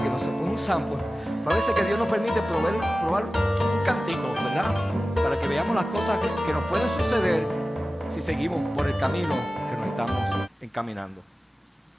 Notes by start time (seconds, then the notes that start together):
Already playing: A2 C#3 A3 C#4 F4
0.20 C#3 A3 C#4, darbuka tek
0.47 E2, darbuka tek
0.61 darbuka tek
0.72 C#3 A3 C#4, darbuka tek
0.86 darbuka tek
0.99 A2, darbuka tek, darbuka dum
1.13 darbuka tek
1.25 E3 A3 C#4, darbuka tek
1.39 darbuka tek
1.50 E2 E4 C#5, darbuka dum
1.76 E3 G3 A#3 E4 C#5, darbuka tek
2.04 E3 G3 A#3, darbuka tek
2.17 darbuka tek
2.28 E2 E4 A#4, darbuka tek
2.53 E3 C#4 A4, darbuka tek
2.57 G3 A#3
2.82 E2 A#3 G4, darbuka tek, darbuka dum
3.08 E3 G3 A#3, darbuka tek
3.34 G2 D4 A#4, darbuka dum
3.60 D3 G3 A#3 D4 A#4, darbuka tek
3.86 D3 G3 A#3, darbuka tek
4.00 darbuka tek
4.09 D3 D4 A4, darbuka tek
4.36 D3 G3 A#3 G4, darbuka tek
4.63 G2 A#3 F4, darbuka tek, darbuka dum
4.69 G3 E4
4.75 A3 F4
4.90 D3 G3 A#3, darbuka tek
5.16 E2 E4 A#4, darbuka dum
5.42 E3 G3 A#3 E4 A#4, darbuka tek
5.68 E3 G3 A#3, darbuka tek
5.82 darbuka tek
5.94 E2 E4 A4, darbuka tek
6.21 E3 G3 A#3 D4 A#4, darbuka tek
6.27 E4 C#5
6.37 D4 A#4
6.47 E2, darbuka tek, darbuka dum
6.73 E3 G3 A#3 E4 C#5, darbuka tek
6.98 A2 A4 D5, darbuka dum
7.12 darbuka tek
7.24 C#3 E3 A3, darbuka tek
7.49 C#3 E3 A3, darbuka tek
7.63 darbuka tek
7.76 E2, darbuka tek
8.01 E3 A3 C#4, darbuka tek
8.28 A2, darbuka tek, darbuka dum
8.40 darbuka dum
8.53 E3 A3 C#4, darbuka tek
8.65 darbuka tek
8.78 G2 D5, darbuka dum
8.92 darbuka tek
9.04 G3 A#3 D4 A#4, darbuka tek
9.24 A#4
9.30 G3 A#3 D4 A4, darbuka tek
9.56 D3, darbuka tek
9.70 darbuka tek
9.83 G3 A#3 D4, darbuka tek
9.96 darbuka tek
10.07 G2 G4, darbuka tek, darbuka dum
10.22 darbuka tek
10.31 G3 A#3 D4 G4, darbuka tek